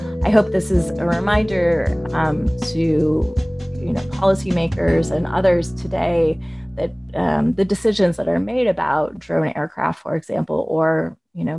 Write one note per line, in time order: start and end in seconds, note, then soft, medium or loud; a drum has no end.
0.00 0.38 E2 medium
0.00 0.40 B4 medium
0.00 low conga medium
0.00 maracas soft
0.21 kick medium
0.21 maracas soft
0.37 1.14 D2 medium
0.37 closed hi-hat medium
0.37 maracas medium
0.41 0.57 A4 medium
0.59 maracas soft
0.74 1.29 E3 medium
0.74 1.30 A3 medium
0.74 1.30 D4 medium
0.74 1.30 E4 medium
0.74 kick medium
0.74 closed hi-hat medium
0.74 high conga medium
0.74 maracas soft
0.78 0.94 B4 medium
0.95 high conga medium
0.95 maracas soft
1.12 1.48 B1 medium
1.12 1.52 A4 loud
1.12 snare loud
1.12 closed hi-hat medium
1.12 maracas medium
1.33 kick medium
1.33 high conga medium
1.33 maracas soft
1.49 1.86 C2 medium
1.49 4.10 B4 medium
1.49 closed hi-hat medium
1.49 low conga medium
1.49 maracas soft
1.71 maracas soft
1.86 2.62 B1 medium
1.86 2.42 E3 medium
1.86 2.42 A3 medium
1.86 2.42 D4 medium
1.86 2.43 F#4 medium
1.86 kick loud
1.86 closed hi-hat loud
1.86 maracas medium
2.09 snare soft
2.09 maracas soft
2.25 closed hi-hat medium
2.25 maracas soft
2.46 kick medium
2.46 maracas soft
2.62 3.19 A1 medium
2.62 snare loud
2.62 closed hi-hat medium
2.62 high conga soft
2.62 maracas medium
2.84 maracas soft
2.99 closed hi-hat medium
2.99 low conga medium
2.99 maracas soft
3.21 muted fretless electric bass stroke soft
3.21 kick medium
3.21 maracas soft
3.36 4.08 F#1 loud
3.36 kick loud
3.36 snare medium
3.36 maracas medium
3.59 snare medium
3.59 maracas soft
3.75 high conga medium
3.75 maracas soft
3.95 snare medium
3.95 high conga medium
3.95 maracas soft
4.12 4.48 C#2 medium
4.12 snare medium
4.12 maracas medium
4.33 high conga medium
4.33 maracas soft
4.50 4.85 C2 medium
4.50 snare loud
4.50 low conga medium
4.50 maracas soft
4.72 floor tom medium
4.72 maracas soft
4.83 9.31 E3 medium
4.83 9.32 A3 medium
4.83 kick medium
4.83 high conga medium
4.87 9.33 B1 medium
4.87 9.34 D4 medium
4.87 9.35 F#4 medium
4.87 crash medium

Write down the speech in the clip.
I hope this is a reminder um, to you know policymakers and others today that um, the decisions that are made about drone aircraft, for example, or you know